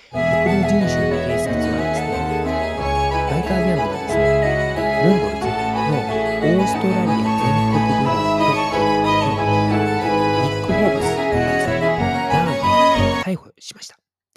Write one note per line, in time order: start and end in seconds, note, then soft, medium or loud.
0.13 0.73 E1 medium
0.13 0.73 E2 medium
0.13 0.71 E2 medium
0.13 0.22 B3 medium
0.13 0.45 G#4 medium
0.13 0.48 E5 medium
0.13 0.45 G#5 loud
0.32 0.49 G#4 soft
0.46 0.56 B3 soft
0.46 0.64 F#4 soft
0.46 0.64 A4 medium
0.46 0.65 F#5 medium
0.46 0.63 A5 medium
0.63 0.70 G#4 medium
0.63 0.82 G#4 soft
0.63 0.81 E5 medium
0.63 0.80 G#5 medium
0.79 1.39 E1 medium
0.79 1.39 E2 medium
0.79 1.37 E2 medium
0.79 0.87 B3 medium
0.79 1.13 F#4 medium
0.79 0.98 B4 medium
0.79 1.13 D#5 medium
0.79 1.14 F#5 medium
0.97 1.14 G#4 soft
1.12 1.20 B3 medium
1.12 1.31 B3 soft
1.12 1.30 E4 medium
1.12 1.31 C#5 medium
1.12 1.30 E5 medium
1.29 1.47 G#4 soft
1.29 1.47 G#4 medium
1.29 1.47 E5 medium
1.29 1.47 G#5 medium
1.46 2.05 D#2 medium
1.46 2.02 D#2 medium
1.46 1.54 C4 medium
1.46 1.80 F#4 medium
1.46 1.81 D#5 medium
1.46 1.79 F#5 medium
1.63 1.81 D#4 medium
1.79 1.87 C4 medium
1.79 1.96 C#4 soft
1.79 1.96 G#4 medium
1.79 1.99 E5 medium
1.79 1.96 G#5 medium
1.95 2.13 D#4 soft
1.95 2.45 A4 medium
1.95 2.45 F#5 medium
1.95 2.45 A5 medium
2.12 2.68 D#2 medium
2.12 2.71 D#2 medium
2.12 2.21 C4 medium
2.12 2.30 C5 medium
2.29 2.47 G#4 soft
2.45 2.63 C4 soft
2.45 2.54 C4 medium
2.45 2.78 G#4 medium
2.45 2.78 E5 medium
2.45 2.78 G#5 medium
2.62 2.79 D#4 soft
2.78 3.34 C#2 medium
2.78 3.37 C#2 medium
2.78 2.87 E4 medium
2.78 3.11 C#5 medium
2.78 3.11 G#5 medium
2.78 3.12 C#6 loud
2.95 3.13 E4 soft
3.11 3.28 D#4 soft
3.11 3.21 E4 medium
3.11 3.27 B4 medium
3.11 3.30 G#5 medium
3.11 3.18 B5 medium
3.27 3.45 E4 medium
3.27 3.45 A4 medium
3.27 3.45 F#5 medium
3.27 3.35 A5 medium
3.43 3.99 C#2 medium
3.43 4.03 C#2 medium
3.43 3.54 E4 medium
3.43 3.77 G#4 medium
3.43 3.61 C#5 medium
3.43 3.77 E5 medium
3.43 3.76 G#5 medium
3.60 3.78 G#4 soft
3.76 3.94 C#4 soft
3.76 3.87 E4 medium
3.76 3.94 B4 medium
3.76 3.84 G#5 medium
3.76 3.84 B5 medium
3.93 4.11 E4 soft
3.93 4.10 A4 medium
3.93 4.11 F#5 medium
3.93 4.10 A5 medium
4.08 4.65 C#2 medium
4.08 4.68 C#2 medium
4.08 4.69 C#2 medium
4.08 4.27 G#3 soft
4.08 4.19 E4 medium
4.08 4.43 G#4 medium
4.08 4.44 E5 medium
4.08 4.42 G#5 medium
4.26 4.44 E4 medium
4.42 4.59 D#4 soft
4.42 4.52 E4 medium
4.42 4.75 F#4 medium
4.42 4.75 D#5 medium
4.42 4.76 F#5 medium
4.59 4.77 E4 soft
4.75 5.34 C#2 medium
4.75 5.32 C#2 medium
4.75 5.35 C#2 medium
4.75 4.84 E4 medium
4.75 5.41 G#4 medium
4.75 4.94 C#5 medium
4.75 5.12 E5 medium
4.75 5.41 G#5 loud
4.93 5.10 G#4 soft
5.09 5.26 C#4 soft
5.09 5.17 E4 medium
5.25 5.42 E4 soft
5.40 6.00 A1 medium
5.40 6.00 A2 medium
5.40 5.98 A2 medium
5.40 5.49 F#4 medium
5.40 5.75 A4 medium
5.40 5.76 F#5 medium
5.40 5.74 A5 medium
5.59 5.76 C#4 medium
5.74 5.92 B3 soft
5.74 5.83 F#4 medium
5.74 5.92 B4 medium
5.74 5.91 G#5 medium
5.74 5.91 B5 medium
5.91 6.09 C#4 soft
5.91 6.08 A4 medium
5.91 6.10 F#5 medium
5.91 6.08 A5 medium
6.07 6.66 A1 medium
6.07 6.66 A2 medium
6.07 6.64 A2 medium
6.07 6.16 F#4 medium
6.07 6.42 G#4 medium
6.07 6.26 A4 soft
6.07 6.41 E5 medium
6.07 6.41 G#5 medium
6.26 6.42 F#4 soft
6.40 6.59 A3 soft
6.40 6.58 F#4 medium
6.40 6.50 F#4 medium
6.40 6.57 D#5 medium
6.40 6.47 F#5 medium
6.57 6.75 C#4 soft
6.57 6.65 B4 medium
6.57 6.76 G#5 medium
6.57 6.73 B5 medium
6.73 7.32 A1 medium
6.73 7.29 A2 medium
6.73 7.32 A2 medium
6.73 6.82 D#4 medium
6.73 7.06 A4 medium
6.73 7.07 F#5 medium
6.73 7.06 A5 medium
6.90 7.07 D#4 medium
7.06 7.23 C#4 soft
7.06 7.15 D#4 medium
7.06 7.23 B4 medium
7.06 7.14 G#5 medium
7.06 7.22 B5 medium
7.23 7.41 D#4 medium
7.23 7.72 C#5 medium
7.23 7.72 A5 medium
7.23 7.72 C#6 medium
7.39 7.98 A1 medium
7.39 7.95 A2 medium
7.39 7.98 A2 medium
7.39 7.48 D#4 medium
7.39 7.57 B4 medium
7.57 7.74 F#4 soft
7.71 7.90 B3 soft
7.71 7.82 D#4 medium
7.71 8.05 B4 medium
7.71 8.07 G#5 medium
7.71 8.04 B5 medium
7.89 8.05 D#4 medium
8.05 8.63 G#1 medium
8.05 8.61 G#2 medium
8.05 8.64 G#2 medium
8.05 8.15 E4 medium
8.05 8.39 E5 medium
8.05 8.38 B5 medium
8.05 8.37 E6 loud
8.23 8.39 E4 soft
8.38 8.55 D#4 medium
8.38 8.48 E4 medium
8.38 8.55 D#5 medium
8.38 8.54 B5 medium
8.38 8.54 D#6 loud
8.54 8.72 E4 medium
8.54 8.70 C#5 medium
8.54 8.71 A5 medium
8.54 8.71 C#6 loud
8.70 9.28 G#1 medium
8.70 9.29 G#2 medium
8.70 9.26 G#2 medium
8.70 8.80 E4 medium
8.70 8.89 B4 medium
8.70 9.05 B4 medium
8.70 9.06 G#5 medium
8.70 9.04 B5 loud
8.87 9.04 G#4 soft
9.04 9.21 B3 medium
9.04 9.13 E4 medium
9.04 9.20 D#5 medium
9.04 9.23 B5 loud
9.04 9.20 D#6 medium
9.20 9.37 E4 soft
9.20 9.37 C#5 medium
9.20 9.36 A5 medium
9.20 9.37 C#6 medium
9.36 9.94 G#1 medium
9.36 9.91 G#2 medium
9.36 9.94 G#2 medium
9.36 9.46 E4 medium
9.36 9.69 B4 medium
9.36 9.73 G#5 medium
9.36 9.69 B5 loud
9.53 9.70 B3 medium
9.69 9.86 A3 soft
9.69 9.79 E4 medium
9.69 10.02 A4 medium
9.69 10.03 F#5 medium
9.69 10.02 A5 loud
9.86 10.03 E4 medium
10.01 10.60 G#1 medium
10.01 10.57 G#2 medium
10.01 10.60 G#2 medium
10.01 10.12 E4 medium
10.01 10.19 B4 medium
10.01 10.67 B4 medium
10.01 10.45 G#5 medium
10.01 10.67 B5 loud
10.18 10.35 G#4 medium
10.35 10.52 B3 soft
10.35 10.43 E4 medium
10.51 10.68 E4 medium
10.67 10.76 E1 medium
10.67 10.97 E2 medium
10.67 10.76 E2 medium
10.67 10.83 E4 medium
10.67 11.01 G#4 medium
10.67 10.99 E5 medium
10.67 10.99 G#5 medium
10.84 11.00 C#4 medium
10.84 11.01 G#4 medium
10.99 11.08 E1 medium
10.99 11.29 E2 medium
10.99 11.09 E2 medium
10.99 11.17 E4 medium
10.99 11.16 F#4 medium
10.99 11.16 A#4 medium
10.99 11.17 F#5 medium
10.99 11.16 A#5 loud
11.16 11.33 C#4 medium
11.16 11.34 G#4 medium
11.16 11.33 G#4 medium
11.16 11.33 E5 medium
11.16 11.33 G#5 medium
11.32 11.41 E1 medium
11.32 11.62 E2 medium
11.32 11.41 E2 medium
11.32 11.48 E4 medium
11.32 11.65 F#4 medium
11.32 11.67 D#5 medium
11.32 11.50 E5 medium
11.32 11.65 F#5 loud
11.48 11.65 C#4 medium
11.48 11.66 C#5 medium
11.63 11.74 E1 medium
11.63 11.94 E2 medium
11.63 11.74 E2 medium
11.63 11.82 E4 medium
11.63 11.79 C#5 medium
11.63 11.82 E5 medium
11.68 11.83 E4 medium
11.80 11.98 C#4 medium
11.80 11.98 G#4 medium
11.80 11.99 G#4 medium
11.80 11.96 E5 medium
11.80 11.88 G#5 medium
11.97 12.06 F#1 medium
11.97 12.27 F#2 medium
11.97 12.06 F#2 medium
11.97 12.13 A#3 medium
11.97 12.32 A#4 medium
11.97 12.28 F#5 medium
11.97 12.30 A#5 loud
12.14 12.31 C#4 medium
12.14 12.32 F#4 medium
12.29 12.39 F#1 medium
12.29 12.61 F#2 medium
12.29 12.39 F#2 medium
12.29 12.47 A#3 medium
12.29 12.47 E4 soft
12.29 12.48 B4 medium
12.29 12.45 G#5 loud
12.29 12.36 B5 loud
12.46 12.64 C#4 medium
12.46 12.64 F#4 medium
12.46 12.64 C#5 medium
12.46 12.52 A#5 medium
12.46 12.63 C#6 medium
12.62 12.72 F#1 medium
12.62 12.93 F#2 medium
12.62 12.72 F#2 medium
12.62 12.79 A#3 medium
12.62 12.81 C#5 medium
12.62 12.96 D#5 loud
12.62 12.96 B5 loud
12.62 12.95 D#6 loud
12.81 12.97 C#4 medium
12.81 12.98 F#4 medium
12.95 13.05 F#1 medium
12.95 13.23 F#2 medium
12.95 13.04 F#2 medium
12.95 13.13 A#3 medium
12.95 13.14 C#4 soft
12.95 13.23 C#5 loud
12.95 13.23 A#5 medium
12.95 13.23 C#6 loud
13.12 13.23 C#4 medium
13.12 13.23 F#4 medium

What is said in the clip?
北部準州の警察はですね、バイカーギャングのですね、モンゴルズのオーストラリア全国部門トップのニック・ホーブスをですね、ダーウィンで逮捕しました。